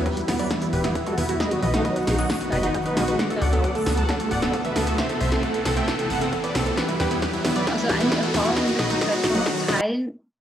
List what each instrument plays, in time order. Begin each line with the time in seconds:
Already playing: supersaw synth E3 G3 B3 F#4, riser
0.06 synth pluck F#3, supersaw synth G4 B4, digital synth lead B4, kick, closed hi-hat
0.17 synth pluck G3, supersaw synth E4, digital synth lead E4, closed hi-hat
0.28 analog synth bass E2, synth pluck B3, supersaw synth E4, digital synth lead E4, snare, open hi-hat, mid tom
0.39 synth pluck F#3, supersaw synth B4 D5, digital synth lead D5, closed hi-hat
0.50 synth pluck E3, supersaw synth E4, digital synth lead E4, kick, snare, closed hi-hat
0.62 synth pluck G3, supersaw synth E4, digital synth lead E4, closed hi-hat
0.73 analog synth bass E1, synth pluck G3, supersaw synth G4 B4, digital synth lead B4, open hi-hat
0.84 synth pluck B3, supersaw synth E4, digital synth lead E4, snare, closed hi-hat, mid tom
0.95 synth pluck E3, supersaw synth E4, digital synth lead E4, kick, closed hi-hat
1.06 synth pluck G3, supersaw synth F#4 A4, digital synth lead A4, closed hi-hat, mid tom
1.18 analog synth bass E2, synth pluck B3, supersaw synth E4, digital synth lead E4, open hi-hat
1.29 digital synth lead E4, supersaw synth E4, synth pluck F#4, closed hi-hat
1.40 synth pluck D#3, supersaw synth D#3 F#3 B4 D#5, digital synth lead D#5, kick, snare, closed hi-hat
1.51 synth pluck B3, supersaw synth F#4, digital synth lead F#4, closed hi-hat
1.62 analog synth bass B1, synth pluck B3, supersaw synth B4 D#5, digital synth lead D#5, open hi-hat
1.74 synth pluck D#4, supersaw synth F#4, digital synth lead F#4, snare, closed hi-hat
1.85 synth pluck F#3, supersaw synth B4 D#5, digital synth lead D#5, kick, closed hi-hat
1.96 synth pluck B3, supersaw synth F#4, digital synth lead F#4, closed hi-hat
2.07 analog synth bass B1, synth pluck D#4, digital synth lead F#4, supersaw synth F#4, snare, open hi-hat, mid tom
2.19 synth pluck F#3, supersaw synth D#5 F#5, digital synth lead F#5, closed hi-hat
2.30 synth pluck D#3, supersaw synth F#4, digital synth lead F#4, kick, snare, closed hi-hat
2.41 synth pluck B3, digital synth lead F#4, supersaw synth F#4, closed hi-hat
2.52 analog synth bass F#1, synth pluck B3, supersaw synth B4 D#5, digital synth lead D#5, open hi-hat
2.63 synth pluck D#4, digital synth lead F#4, supersaw synth F#4, closed hi-hat
2.74 synth pluck D#3, supersaw synth F#4, digital synth lead F#4, kick, closed hi-hat
2.86 synth pluck B3, supersaw synth D#4 B4, digital synth lead B4, closed hi-hat
2.97 analog synth bass B1, synth pluck D#4, digital synth lead F#4, supersaw synth F#4, snare, open hi-hat, mid tom
3.08 digital synth lead F#4, supersaw synth F#4, synth pluck B4, closed hi-hat
3.19 synth pluck D3, supersaw synth D3 A3 D5 F#5, digital synth lead F#5, kick, snare, closed hi-hat
3.30 synth pluck A3, supersaw synth A4, digital synth lead A4, closed hi-hat
3.42 analog synth bass D2, synth pluck A3, supersaw synth D5 F#5, digital synth lead F#5, open hi-hat
3.53 synth pluck B3, digital synth lead A4, supersaw synth A4, closed hi-hat
3.64 synth pluck F#3, supersaw synth D5 F#5, digital synth lead F#5, kick, closed hi-hat
3.75 synth pluck A3, supersaw synth A4, digital synth lead A4, closed hi-hat
3.86 analog synth bass D2, synth pluck B3, supersaw synth A4, digital synth lead A4, snare, open hi-hat, mid tom
3.97 synth pluck F#3, supersaw synth F#5 A5, digital synth lead A5, closed hi-hat
4.09 synth pluck D3, supersaw synth A4, digital synth lead A4, kick, snare, closed hi-hat
4.20 synth pluck A3, supersaw synth A4, digital synth lead A4, closed hi-hat
4.31 analog synth bass D1, synth pluck A3, supersaw synth D5 F#5, digital synth lead F#5, open hi-hat
4.42 synth pluck B3, supersaw synth A4, digital synth lead A4, snare, closed hi-hat, mid tom
4.53 synth pluck D3, supersaw synth A4, digital synth lead A4, kick, closed hi-hat
4.65 synth pluck A3, supersaw synth B4 E5, digital synth lead E5, closed hi-hat, mid tom
4.76 analog synth bass D2, synth pluck B3, supersaw synth A4, digital synth lead A4, snare, open hi-hat
4.87 synth pluck F#4, supersaw synth A4, digital synth lead A4, closed hi-hat
4.98 supersaw synth C3 E4 C5 E5, synth pluck E3, digital synth lead E5, kick, snare, closed hi-hat
5.09 synth pluck B3, supersaw synth A4, digital synth lead A4, closed hi-hat
5.21 analog synth bass C2, synth pluck B3, supersaw synth C5 E5, digital synth lead E5, open hi-hat
5.32 synth pluck C4, supersaw synth A4, digital synth lead A4, snare, closed hi-hat
5.43 synth pluck A3, supersaw synth A4 F#5, digital synth lead F#5, kick, closed hi-hat
5.54 synth pluck B3, supersaw synth A4, digital synth lead A4, closed hi-hat
5.65 analog synth bass C2, synth pluck C4, digital synth lead A4, supersaw synth A4, snare, open hi-hat, mid tom
5.77 synth pluck A3, supersaw synth E5 G5, digital synth lead G5, closed hi-hat
5.88 synth pluck E3, digital synth lead A4, supersaw synth A4, kick, snare, closed hi-hat
5.99 synth pluck B3, digital synth lead A4, supersaw synth A4, closed hi-hat
6.10 analog synth bass G1, synth pluck B3, supersaw synth A4 F#5, digital synth lead F#5, open hi-hat
6.21 synth pluck C4, digital synth lead A4, supersaw synth A4, closed hi-hat
6.33 synth pluck E3, digital synth lead A4, supersaw synth A4, kick, closed hi-hat
6.44 synth pluck B3, supersaw synth B4 D5, digital synth lead D5, closed hi-hat
6.55 analog synth bass C2, synth pluck C4, supersaw synth A4, digital synth lead A4, snare, open hi-hat, mid tom
6.66 supersaw synth A4, synth pluck A4, digital synth lead A4, closed hi-hat
6.77 supersaw synth E3 G3 F#4 G4 B4, synth pluck E3, digital synth lead B4, kick, snare, closed hi-hat
6.89 synth pluck G3, supersaw synth E4, digital synth lead E4, closed hi-hat
7.00 analog synth bass E2, synth pluck G3, supersaw synth G4 B4, digital synth lead B4, snare, open hi-hat
7.11 synth pluck B3, supersaw synth E4, digital synth lead E4, closed hi-hat
7.22 synth pluck F#3, supersaw synth G4 B4, digital synth lead B4, kick, snare, closed hi-hat
7.33 synth pluck G3, supersaw synth E4, digital synth lead E4, closed hi-hat
7.45 analog synth bass E2, synth pluck B3, supersaw synth E4, digital synth lead E4, snare, open hi-hat, mid tom
7.56 synth pluck F#3, supersaw synth B4 D5, digital synth lead D5, closed hi-hat
7.67 synth pluck E3, digital synth lead E4, supersaw synth E4, kick, snare, closed hi-hat
7.78 synth pluck G3, supersaw synth E4, digital synth lead E4, closed hi-hat
7.89 analog synth bass E1, synth pluck G3, supersaw synth G4 B4, digital synth lead B4, snare, open hi-hat
8.01 synth pluck B3, digital synth lead E4, supersaw synth E4, closed hi-hat, mid tom
8.12 synth pluck E3, digital synth lead E4, supersaw synth E4, kick, snare, closed hi-hat
8.23 synth pluck G3, supersaw synth F#4 A4, digital synth lead A4, closed hi-hat, mid tom
8.34 analog synth bass E2, synth pluck B3, digital synth lead E4, supersaw synth E4, snare, open hi-hat
8.45 digital synth lead E4, supersaw synth E4, synth pluck F#4, closed hi-hat
8.57 synth pluck D#3, supersaw synth D#3 F#3 B3 B4 D#5, digital synth lead D#5, kick, snare, closed hi-hat
8.68 synth pluck B3, digital synth lead F#4, supersaw synth F#4, closed hi-hat
8.79 analog synth bass B1, synth pluck B3, supersaw synth B4 D#5, digital synth lead D#5, snare, open hi-hat
8.90 synth pluck D#4, digital synth lead F#4, supersaw synth F#4, closed hi-hat
9.01 synth pluck F#3, supersaw synth B4 D#5, digital synth lead D#5, kick, snare, closed hi-hat
9.12 synth pluck B3, digital synth lead F#4, supersaw synth F#4, closed hi-hat
9.24 analog synth bass B1, synth pluck D#4, digital synth lead F#4, supersaw synth F#4, snare, open hi-hat, mid tom
9.35 synth pluck F#3, supersaw synth D#5 F#5, digital synth lead F#5, closed hi-hat
9.46 synth pluck D#3, digital synth lead F#4, supersaw synth F#4, kick, snare, closed hi-hat
9.57 synth pluck B3, digital synth lead F#4, supersaw synth F#4, closed hi-hat
9.68 analog synth bass F#1, synth pluck B3, supersaw synth B4 D#5, digital synth lead D#5, snare, open hi-hat